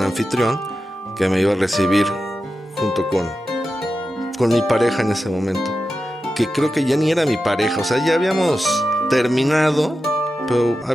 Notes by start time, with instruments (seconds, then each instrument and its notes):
Already playing: nylon-string guitar G2
0.01 nylon-string guitar C4 D#4 G4, bouzouki A4
0.08 bouzouki A#4
0.16 bouzouki A4
0.36 nylon-string guitar D3, bouzouki G4
0.70 nylon-string guitar A3 D4 F#5
1.05 nylon-string guitar A2
1.39 nylon-string guitar A3 D4 F#4
1.73 nylon-string guitar G2, accordion A#4, bouzouki D5
2.09 nylon-string guitar A#3 D4 G4
2.43 nylon-string guitar D3
2.76 nylon-string guitar A#3 D4 G4, accordion A4, bouzouki C5
3.11 nylon-string guitar A#2, accordion F4, bouzouki A#4
3.46 nylon-string guitar A#3 C4 D4, accordion A4, bouzouki C5
3.64 accordion F4, bouzouki A4
3.80 nylon-string guitar F2, accordion F4, bouzouki A#4
4.15 nylon-string guitar A#3 C4 D4
4.49 nylon-string guitar C3, accordion G4, bouzouki D5
4.85 nylon-string guitar G3 C4 D#4
5.20 nylon-string guitar G2
5.54 nylon-string guitar G3 C4 D#4, accordion A4, bouzouki C5
5.89 nylon-string guitar D3, accordion F#4, bouzouki A#4
6.23 nylon-string guitar A3 D4 F#4, accordion F4, bouzouki A4
6.40 accordion A4, bouzouki C5
6.58 nylon-string guitar A2, accordion A4, bouzouki D5
6.94 nylon-string guitar A3 D4 F#4
7.27 nylon-string guitar F3, accordion C5, bouzouki F5
7.60 nylon-string guitar C4 F4 A4, accordion D#5, bouzouki G5
7.77 accordion F5, bouzouki A5
7.98 nylon-string guitar C3
8.29 nylon-string guitar C4 F4 A4, accordion D5, bouzouki F5
8.46 accordion C5, bouzouki D#5
8.64 nylon-string guitar G#2, accordion A#4, bouzouki D5
8.99 nylon-string guitar C4 G#4 A#4
9.36 nylon-string guitar D#3
9.70 nylon-string guitar C4 G#4 A#4
10.04 nylon-string guitar D3, accordion A4, bouzouki D5
10.38 nylon-string guitar C4 D4 F#4
10.74 nylon-string guitar A2